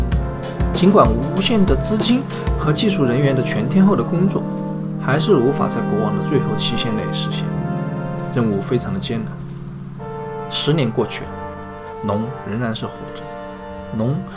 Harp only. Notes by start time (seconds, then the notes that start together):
Already playing: F3 G#3 A#3
0.10 C#3 F3 G#3 C4
0.57 C#3 F3 G#3 C4
2.16 A#4
2.31 G#4
2.49 F4
2.60 D#3 G3 A#3 C4
3.06 D#3 G3 A#3 D#4
4.16 D#3 G3 A#3 C4
5.12 D#3 G3 A#3 D#4
5.58 D#3 G3 A#3 C4
6.69 D#3 G3 A#3 C4
7.55 C#3
7.59 F3
7.64 G#3
7.69 C4